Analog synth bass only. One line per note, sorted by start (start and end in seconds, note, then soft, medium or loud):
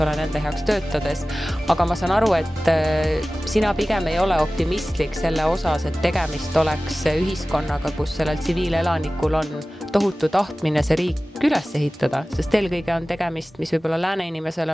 0.00 0.22 F1 loud
0.23 0.50 F1 loud
0.52 0.99 F1 loud
1.01 1.28 F1 loud
1.29 1.47 F1 loud
1.49 1.76 F1 loud
1.78 2.05 F1 loud
2.07 2.54 F1 loud
2.56 2.82 F1 loud
2.84 3.02 D1 loud
3.04 3.31 D1 loud
3.33 3.60 D1 loud
3.62 4.09 D1 loud
4.11 4.37 D1 loud
4.39 4.57 D1 loud
4.58 4.86 D1 loud
4.88 5.15 D1 loud
5.16 5.63 D1 loud
5.65 5.92 D2 loud
5.94 6.11 D2 loud
6.13 6.41 F1 medium
6.43 6.69 F1 loud
6.71 7.18 F1 loud
7.21 7.47 F1 loud
7.49 7.66 F1 loud
7.68 7.96 F1 loud
7.98 8.24 F1 loud
8.26 8.73 F1 loud
8.75 9.02 F2 loud
9.03 9.19 F1 medium
12.33 12.51 F1 medium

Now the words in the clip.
ole, nende heaks töötades. aga ma saan aru, et äh, sina pigem ei ole optimistlik selle osas, et tegemist oleks ühiskonnaga, kus sellel tsiviilelanikul on tohutu tahtmine see riik üles ehitada, sest eelkõige on tegemist, mis võib-olla lääne inimesele